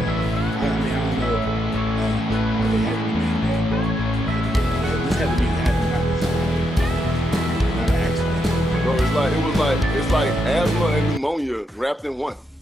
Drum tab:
HH |----------------|----------------|o---o---o---o---|o---o---o---o---|
SD |----------------|----------------|--o-o----o--o---|----o----o--o---|
BD |----------------|----------------|o-----o-o-------|o-----o-o-------|

HH |o---o---o---o---|
SD |----o----o--o---|
BD |o-----o-o-------|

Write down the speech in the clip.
uh I, I mean, I don't know. Uh I think it had to be man made, bro. It had to be. It had, this had to be happened by design, you know? not an accident or no, Bro, it's like it was like it's like asthma and pneumonia wrapped in one.